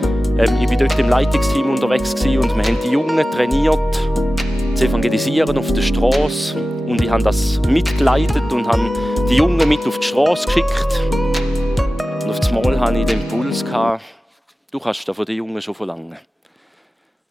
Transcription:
0.00 1.51 G#1 loud
0.00 0.61 G#3 loud
0.00 3.48 G#3 medium
0.00 0.61 B3 medium
0.00 0.61 D#4 medium
0.00 0.61 F#4 loud
0.00 3.48 F#4 medium
0.00 0.61 A#4 loud
0.00 13.90 D#5 medium
0.00 3.48 A#5 medium
0.00 closed hi-hat medium
0.24 closed hi-hat medium
0.46 0.92 F#4 medium
0.46 closed hi-hat medium
0.68 1.26 G#3 medium
0.68 1.26 B3 medium
0.68 1.26 D#4 medium
0.68 1.27 F#4 medium
0.68 1.27 B4 medium
0.68 closed hi-hat medium
0.90 1.31 D#5 loud
0.90 clap loud
0.90 closed hi-hat medium
1.12 closed hi-hat soft
1.33 2.10 G#3 medium
1.33 2.11 B3 medium
1.33 2.11 D#4 medium
1.33 2.11 F#4 medium
1.33 2.11 A#4 medium
1.33 2.43 C#5 medium
1.33 closed hi-hat medium
1.55 closed hi-hat soft
1.77 closed hi-hat medium
1.99 2.08 F#1 soft
1.99 closed hi-hat soft
2.20 2.75 F#1 medium
2.20 3.50 G#3 medium
2.20 3.51 B3 medium
2.20 3.51 D#4 medium
2.20 3.51 F#4 medium
2.20 2.27 B4 medium
2.20 closed hi-hat medium
2.28 3.55 C#5 medium
2.42 2.91 B4 medium
2.42 closed hi-hat medium
2.64 clap loud
2.64 closed hi-hat medium
2.86 closed hi-hat soft
2.91 3.09 A#4 medium
3.09 4.35 A#4 medium
3.51 4.99 D#1 loud
3.51 6.96 D#3 medium
3.51 6.96 C#4 medium
3.51 6.96 E4 medium
3.51 6.96 G4 medium
3.51 closed hi-hat medium
3.72 closed hi-hat medium
3.94 closed hi-hat medium
4.16 4.74 G3 medium
4.16 4.74 B3 medium
4.16 4.74 C#4 medium
4.16 4.74 E4 medium
4.16 4.75 A#4 medium
4.16 closed hi-hat medium
4.37 clap loud
4.37 closed hi-hat medium
4.59 closed hi-hat soft
4.81 5.58 G3 medium
4.81 5.58 B3 medium
4.81 5.59 C#4 medium
4.81 5.59 E4 medium
4.81 5.59 C#5 loud
4.81 closed hi-hat medium
5.03 closed hi-hat soft
5.25 closed hi-hat medium
5.47 5.55 D#1 soft
5.47 closed hi-hat soft
5.67 6.23 D#1 loud
5.67 6.45 G3 medium
5.67 6.45 B3 medium
5.67 6.46 C#4 medium
5.67 6.46 E4 medium
5.67 6.46 G4 medium
5.67 closed hi-hat medium
6.12 clap loud
6.12 closed hi-hat medium
6.34 closed hi-hat soft
6.54 6.93 G3 medium
6.54 6.94 B3 medium
6.54 6.94 C#4 medium
6.54 6.94 E4 medium
6.54 6.94 A#4 medium
6.97 8.47 G#1 loud
6.97 7.56 G#3 loud
6.97 10.44 G#3 medium
6.97 7.56 B3 medium
6.97 7.57 D#4 medium
6.97 7.57 F#4 medium
6.97 10.44 F#4 medium
6.97 7.57 A#4 loud
6.97 10.44 A#5 medium
6.97 kick loud
6.97 closed hi-hat medium
7.20 closed hi-hat soft
7.42 closed hi-hat medium
7.63 8.21 G#3 medium
7.63 8.21 B3 medium
7.63 8.22 D#4 medium
7.63 8.22 F#4 medium
7.63 8.22 A#4 medium
7.63 kick medium
7.63 closed hi-hat medium
7.85 clap loud
7.85 closed hi-hat medium
8.07 closed hi-hat soft
8.28 9.06 G#3 medium
8.28 8.35 A#3 medium
8.28 9.06 D#4 medium
8.28 9.07 F#4 medium
8.28 9.07 G#4 medium
8.28 8.73 A#4 medium
8.28 kick medium
8.28 closed hi-hat medium
8.35 9.09 B3 medium
8.51 closed hi-hat soft
8.72 9.39 B4 medium
8.72 kick medium
8.72 closed hi-hat medium
8.95 9.04 F#1 soft
8.95 closed hi-hat soft
9.15 9.71 F#1 loud
9.15 10.46 G#3 medium
9.15 10.46 B3 medium
9.15 10.46 D#4 medium
9.15 10.47 F#4 medium
9.15 10.47 B4 medium
9.15 closed hi-hat medium
9.38 9.45 C#5 medium
9.38 kick medium
9.38 closed hi-hat medium
9.60 10.26 B4 medium
9.60 clap loud
9.60 closed hi-hat medium
9.82 closed hi-hat soft
10.26 10.47 D#5 loud
10.46 11.95 D#1 loud
10.46 13.90 D#3 medium
10.46 13.90 C#4 medium
10.46 13.90 E4 medium
10.46 13.90 G4 medium
10.46 10.98 C#5 loud
10.46 closed hi-hat medium
10.68 closed hi-hat medium
10.91 closed hi-hat medium
10.98 11.12 B4 loud
11.10 11.69 G3 medium
11.10 11.69 B3 medium
11.10 11.69 C#4 medium
11.10 11.70 E4 medium
11.10 11.70 B4 medium
11.10 11.73 B4 medium
11.10 closed hi-hat medium
11.34 clap loud
11.34 closed hi-hat medium
11.55 closed hi-hat soft
11.76 12.54 G3 medium
11.76 12.54 B3 medium
11.76 12.54 C#4 medium
11.76 12.54 E4 medium
11.76 12.55 B4 medium
11.76 11.85 C#5 medium
11.76 kick medium
11.76 closed hi-hat medium
11.99 13.48 D#5 medium
11.99 closed hi-hat soft
12.21 closed hi-hat medium
12.42 12.51 D#1 soft
12.42 kick loud
12.42 closed hi-hat soft
12.63 13.19 D#1 medium
12.63 13.41 G3 medium
12.63 13.41 B3 medium
12.63 13.41 C#4 medium
12.63 13.41 E4 medium
12.63 12.71 A#4 medium
12.63 kick medium
12.63 closed hi-hat medium
12.71 13.45 B4 medium
12.86 closed hi-hat medium
13.08 clap loud
13.08 closed hi-hat medium
13.30 closed hi-hat soft
13.50 13.89 G3 medium
13.50 13.89 B3 medium
13.50 13.90 C#4 medium
13.50 13.90 E4 medium
13.50 13.90 A#4 medium

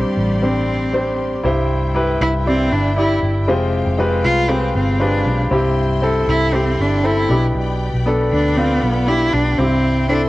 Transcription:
0.00 1.44 G2 medium
0.00 1.46 D3 medium
0.00 0.42 G3 medium
0.00 0.45 G3 medium
0.00 0.42 C4 medium
0.00 0.43 D4 medium
0.00 1.40 G4 medium
0.00 0.43 C5 medium
0.00 1.42 D5 medium
0.00 1.40 C6 medium
0.17 1.40 A1 medium
0.42 0.80 G3 medium
0.42 0.80 C4 medium
0.42 1.19 C4 medium
0.42 0.81 D4 medium
0.42 0.81 C5 medium
0.93 1.31 G3 medium
0.93 1.31 C4 medium
0.93 1.31 D4 medium
0.93 1.32 C5 medium
1.44 2.17 C2 loud
1.44 2.17 G2 medium
1.44 1.82 E4 medium
1.44 1.82 G4 medium
1.44 1.83 C5 loud
1.44 3.46 E5 medium
1.44 5.48 G5 medium
1.95 2.33 E4 medium
1.95 2.33 G4 medium
1.95 2.33 B4 loud
2.21 2.68 C2 medium
2.21 2.33 E4 loud
2.45 2.74 C4 loud
2.45 2.84 E4 medium
2.45 2.84 G4 medium
2.45 2.84 D5 medium
2.72 3.19 G1 medium
2.72 2.96 D4 medium
2.96 3.34 E4 medium
2.96 3.32 E4 medium
2.96 3.35 G4 medium
2.96 3.35 D5 medium
3.22 3.48 G1 medium
3.47 3.83 F1 loud
3.47 4.20 C3 medium
3.47 3.86 G#3 medium
3.47 3.86 C4 medium
3.47 3.86 F4 medium
3.47 3.86 G4 medium
3.47 3.87 C5 loud
3.47 5.49 F5 medium
3.86 4.22 F1 medium
3.98 4.36 G#3 medium
3.98 4.37 C4 medium
3.98 4.37 F4 medium
3.98 4.37 G4 medium
3.98 4.37 B4 loud
4.24 4.72 C2 medium
4.24 4.52 F4 loud
4.49 4.87 G#3 medium
4.49 4.87 C4 medium
4.49 4.75 C4 loud
4.49 4.87 F4 medium
4.49 4.88 G4 medium
4.49 4.88 B4 medium
4.75 5.22 G1 loud
4.75 5.03 C4 medium
5.00 5.38 G#3 medium
5.00 5.38 C4 medium
5.00 5.39 D4 medium
5.00 5.38 F4 medium
5.00 5.39 G4 medium
5.00 5.39 B4 medium
5.26 5.50 B1 medium
5.51 6.24 C2 loud
5.51 6.24 G2 medium
5.51 5.89 C4 medium
5.51 5.89 E4 medium
5.51 5.90 G4 loud
5.51 7.28 E5 medium
5.51 10.28 G5 medium
5.51 7.28 C6 medium
6.02 6.40 C4 medium
6.02 6.40 E4 medium
6.02 6.41 A4 loud
6.28 6.75 C2 loud
6.28 6.56 E4 loud
6.53 6.91 C4 medium
6.53 6.83 C4 loud
6.53 6.91 E4 medium
6.53 6.92 G4 medium
6.79 7.26 G1 medium
6.79 7.08 D4 medium
7.04 7.29 C4 medium
7.04 7.30 E4 medium
7.04 7.43 E4 medium
7.04 7.30 A4 medium
7.29 7.53 B1 loud
7.29 8.02 B2 medium
7.29 7.90 B3 medium
7.29 7.91 D4 medium
7.29 7.91 G4 medium
7.29 9.57 D5 medium
7.29 9.56 B5 medium
7.55 7.90 B1 loud
7.94 8.29 B1 medium
8.06 8.44 B3 medium
8.06 8.44 D4 medium
8.06 8.45 A4 loud
8.32 8.79 D2 loud
8.32 8.58 D4 medium
8.57 8.95 B3 medium
8.57 8.84 C4 loud
8.57 8.95 D4 medium
8.57 8.95 F4 medium
8.83 9.30 B1 medium
8.83 9.09 B3 medium
9.07 9.45 B3 medium
9.07 9.45 D4 medium
9.07 9.34 E4 loud
9.07 9.46 G4 medium
9.33 9.57 B1 medium
9.33 9.60 D4 loud
9.58 10.28 C2 loud
9.58 10.28 G2 medium
9.58 10.08 C4 loud
9.58 9.96 C4 medium
9.58 9.97 E4 medium
9.58 9.97 G4 medium
9.58 10.28 E5 medium
9.58 10.28 C6 medium
10.09 10.28 C4 medium
10.09 10.20 D4 loud
10.09 10.28 E4 medium
10.09 10.28 A4 medium

